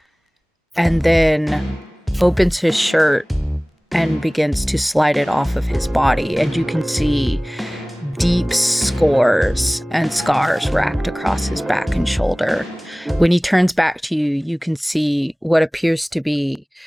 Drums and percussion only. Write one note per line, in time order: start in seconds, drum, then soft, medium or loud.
0.85 kick loud
0.85 closed hi-hat medium
1.15 kick medium
1.47 snare loud
1.47 snare medium
1.47 closed hi-hat medium
2.07 kick medium
2.07 closed hi-hat medium
2.37 kick medium
2.69 snare loud
2.69 closed hi-hat medium
3.00 closed hi-hat medium
3.30 kick loud
3.30 closed hi-hat medium
3.92 snare loud
3.92 snare medium
3.92 closed hi-hat medium
4.52 kick medium
4.52 closed hi-hat medium
5.14 snare loud
5.14 closed hi-hat medium
5.44 closed hi-hat medium
5.75 kick loud
5.75 closed hi-hat medium
6.04 kick medium
6.36 snare loud
6.36 snare medium
6.36 closed hi-hat medium
6.97 kick medium
6.97 closed hi-hat medium
7.27 kick medium
7.59 snare loud
7.59 closed hi-hat medium
7.89 closed hi-hat medium
8.19 kick loud
8.19 closed hi-hat medium
8.49 closed hi-hat medium
8.81 snare loud
8.81 snare medium
8.81 closed hi-hat medium
9.42 kick medium
9.42 closed hi-hat medium
10.04 snare loud
10.04 closed hi-hat medium
10.34 snare soft
10.34 closed hi-hat medium
10.64 kick loud
10.64 closed hi-hat medium
10.94 kick medium
11.26 snare loud
11.26 snare medium
11.26 closed hi-hat medium
11.87 kick medium
11.87 closed hi-hat medium
12.17 kick medium
12.49 snare loud
12.49 snare medium
12.49 closed hi-hat medium
12.79 closed hi-hat medium
13.09 kick loud
13.09 closed hi-hat medium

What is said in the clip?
And then opens his shirt and begins to slide it off of his body. And you can see deep scores and scars racked across his back and shoulder. When he turns back to you, you can see what appears to be